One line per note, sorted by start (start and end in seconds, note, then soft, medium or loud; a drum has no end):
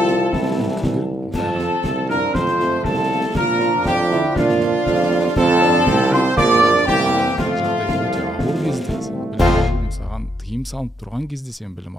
0.00 0.27 C2 medium
0.00 0.29 F3 medium
0.00 0.31 C4 medium
0.00 1.04 C4 medium
0.00 0.29 F4 medium
0.00 1.08 A4 loud
0.00 1.08 A5 loud
0.07 snare medium
0.32 0.77 C2 medium
0.32 1.08 E3 medium
0.32 1.08 G3 medium
0.32 1.04 C4 medium
0.32 1.08 E4 medium
0.32 concert bass drum loud
0.32 snare medium
0.83 1.28 C2 medium
0.83 concert bass drum medium
0.83 snare medium
1.33 1.76 F2 medium
1.33 3.31 F3 medium
1.33 3.31 C4 medium
1.33 2.05 A4 loud
1.33 2.05 A5 medium
1.33 concert bass drum medium
1.33 snare medium
1.33 crash medium
1.59 1.68 F3 medium
1.59 1.68 C4 medium
1.59 1.68 F4 medium
1.59 snare medium
1.84 2.26 C2 medium
1.84 2.08 A3 medium
1.84 concert bass drum medium
1.84 snare medium
2.09 2.18 F3 medium
2.09 2.18 C4 medium
2.09 2.37 D4 medium
2.09 2.18 F4 medium
2.09 2.32 A#4 loud
2.09 2.32 A#5 medium
2.09 snare medium
2.33 2.76 F2 medium
2.33 2.59 C4 medium
2.33 2.85 C5 loud
2.33 2.81 C6 medium
2.33 concert bass drum medium
2.33 snare medium
2.47 snare medium
2.59 2.69 F3 medium
2.59 3.37 A3 medium
2.59 2.68 C4 medium
2.59 2.68 F4 medium
2.59 snare medium
2.84 3.26 C2 medium
2.84 3.35 A4 loud
2.84 3.31 A5 loud
2.84 concert bass drum medium
2.84 snare medium
3.10 3.19 F3 medium
3.10 3.19 C4 medium
3.10 3.19 F4 medium
3.34 3.77 A#2 medium
3.34 5.32 F3 medium
3.34 3.63 A#3 medium
3.34 5.32 D4 medium
3.34 3.82 A#4 loud
3.34 3.82 A#5 medium
3.34 concert bass drum medium
3.34 snare medium
3.34 crash soft
3.60 3.69 F3 medium
3.60 3.69 D4 medium
3.60 3.85 D4 medium
3.60 3.69 F4 medium
3.60 snare medium
3.85 4.24 F2 medium
3.85 3.97 F4 medium
3.85 4.32 G4 loud
3.85 4.36 G5 loud
3.85 concert bass drum medium
3.85 snare medium
4.11 4.20 F3 medium
4.11 4.20 D4 medium
4.11 4.35 E4 loud
4.11 4.20 F4 medium
4.11 snare medium
4.36 4.78 A#2 medium
4.36 5.33 D4 loud
4.36 5.37 F4 loud
4.36 5.33 F5 medium
4.36 concert bass drum loud
4.36 snare medium
4.49 snare medium
4.60 4.70 F3 medium
4.60 4.71 D4 medium
4.60 4.70 F4 medium
4.60 snare medium
4.86 5.28 F2 loud
4.86 concert bass drum medium
4.86 snare medium
5.11 5.20 F3 medium
5.11 5.20 D4 medium
5.11 5.20 F4 medium
5.36 5.78 F2 loud
5.36 6.33 F3 loud
5.36 5.64 C4 loud
5.36 6.34 C4 loud
5.36 6.08 A4 loud
5.36 6.08 A5 loud
5.36 concert bass drum loud
5.36 snare medium
5.36 crash soft
5.62 5.71 F3 medium
5.62 5.71 C4 medium
5.62 5.86 D4 loud
5.62 5.72 F4 medium
5.62 snare medium
5.86 6.29 C2 loud
5.86 6.39 C4 loud
5.86 concert bass drum medium
5.86 snare medium
6.11 6.22 F3 medium
6.11 6.22 C4 medium
6.11 6.22 F4 medium
6.11 6.37 C5 loud
6.11 6.18 C6 loud
6.11 snare medium
6.36 6.79 A#1 loud
6.36 6.83 F3 loud
6.36 6.87 A#3 medium
6.36 6.63 A#3 loud
6.36 6.84 D5 loud
6.36 6.84 D6 loud
6.36 concert bass drum medium
6.36 snare medium
6.50 snare medium
6.62 6.72 F3 medium
6.62 6.72 A#3 medium
6.62 6.88 D4 loud
6.62 6.72 F4 medium
6.62 snare medium
6.87 7.29 C2 loud
6.87 7.38 E3 medium
6.87 7.35 A#3 medium
6.87 7.37 C4 medium
6.87 7.34 G4 loud
6.87 7.38 G5 loud
6.87 concert bass drum medium
6.87 snare medium
7.13 7.22 E3 medium
7.13 7.22 A#3 medium
7.13 7.22 C4 medium
7.37 7.80 F2 medium
7.37 7.83 F3 medium
7.37 7.83 A3 medium
7.37 9.10 A3 medium
7.37 9.10 F4 loud
7.37 9.10 F5 medium
7.37 concert bass drum medium
7.37 snare medium
7.37 crash soft
7.63 7.72 F3 medium
7.63 7.72 A3 medium
7.63 7.72 C4 medium
7.63 snare medium
7.88 8.30 C2 medium
7.88 8.60 F3 medium
7.88 concert bass drum medium
7.88 snare medium
8.13 8.22 F3 medium
8.13 8.22 A3 medium
8.13 8.22 C4 medium
8.13 snare medium
8.38 8.80 F2 medium
8.38 concert bass drum medium
8.38 snare medium
8.63 8.72 F3 medium
8.63 8.75 G3 medium
8.63 8.72 A3 medium
8.63 8.72 C4 medium
8.88 9.31 C2 medium
8.88 9.35 A3 medium
8.88 concert bass drum medium
8.88 snare medium
9.14 9.23 F3 medium
9.14 9.23 A3 medium
9.14 9.23 C4 medium
9.38 9.60 F2 loud
9.38 9.60 F3 medium
9.38 9.61 F3 medium
9.38 9.60 A3 medium
9.38 9.60 C4 medium
9.38 9.60 F4 loud
9.38 9.67 F5 loud
9.38 concert bass drum loud
9.38 snare loud
9.38 crash medium